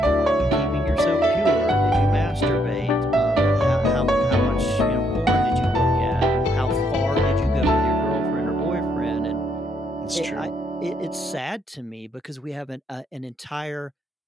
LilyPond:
<<
  \new Staff \with { instrumentName = "Grand piano" } { \time 4/4 \key d \major \tempo 4 = 126 d''8 cis''4. d''8 e''8 e''8 fis''8 | g''2~ g''8 e''8 d''8 cis''8 | dis''8 cis''4. dis''4 fis''4 | a''4 g''2 r4 |
a''1~ | a''1 | }
  \new Staff \with { instrumentName = "Clean electric guitar" } { \time 4/4 \key d \major r4 <d' fis' a' e''>8 r4. <d' fis' a' e''>8 r8 | r4 <d' g' b' d''>8 r4. <d' g' b' d''>8 r8 | r4 <b fis' a' dis''>8 r4. <b fis' a' dis''>8 r8 | r4 <e' g' b' e''>8 r4. <e' a' b' e''>8 r8 |
<d' fis' a' e''>1~ | <d' fis' a' e''>1 | }
  \new Staff \with { instrumentName = "Clean electric guitar" } { \time 4/4 \key d \major r2 e'8 a'8 fis'4 | r1 | r1 | r4. a'8 g'8 e'4. |
r1 | r1 | }
  \new Staff \with { instrumentName = "Reed electric piano" } { \time 4/4 \key d \major <d' e' fis' a' e''>4 <d' e' fis' a' e''>4 <d' e' fis' a' d''>4 <d' e' fis' a' b'>8 <d' g' b'>8~ | <d' g' b'>8 r8 <d' g' b'>4 <d' g' d''>4 <d' g' c'' cis''>4 | <a b dis' fis' b'>4 <a b dis' fis' bes' b'>4 <a b dis' fis' a'>4 <a b d' dis' fis' b'>4 | <e' fis' g' b'>4 <e' g' b'>4 <e' a' b'>4 <e' a' c'' cis''>4 |
<fis d' e' a'>1~ | <fis d' e' a'>1 | }
  \new Staff \with { instrumentName = "Tonewheel organ" } { \time 4/4 \key d \major e'2.~ e'8 r8 | r1 | dis'1 | e'1 |
<fis d' e'>1~ | <fis d' e'>1 | }
  \new Staff \with { instrumentName = "Tonewheel organ" } { \time 4/4 \key d \major << { d'2.~ d'8 b8~ | b1 | b1~ | b1 |
r1 | r1 | } \\ { fis2.~ fis8 g8~ | g1 | a1 | g2 a2 |
r1 | r1 | } >> }
  \new Staff \with { instrumentName = "Upright bass" } { \clef bass \time 4/4 \key d \major d,8. b,,16 cis,8. d,16 e,8. e,8. g,,8 | g,,8. g,,16 b,,8. b,,8. a,,8 g,,8 e,,8 | fis,,8. e,,16 fis,,8. g,,16 a,,8. a,,16 fis,,16 r16 e,,16 fis,,16 | e,,8. e,,8. g,,8 a,,8 g,,8 fis,,8 cis,8 |
d,1~ | d,1 | }
>>